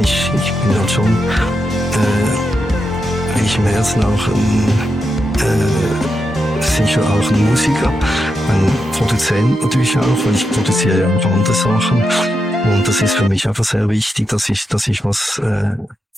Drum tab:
HH |o-o-o-o-o-o-o-o-|o-o-o-o-o-o-o-o-|o-o-o-o-o-o-o-o-|o-o-o-o---------|
SD |----o-------o---|----o-------o---|----o-------o---|----o-------oooo|
BD |o-------o------o|o-------o------o|o-------o------o|o---------------|

HH |----------------|
SD |----------------|
BD |----------------|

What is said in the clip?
Ich, ich bin halt schon äh, eigentlich im Herzen auch ein, äh, sicher auch ein Musiker, ein Produzent natürlich auch, weil ich produziere ja auch andere Sachen. Und das ist für mich einfach sehr wichtig, dass ich, dass ich was äh,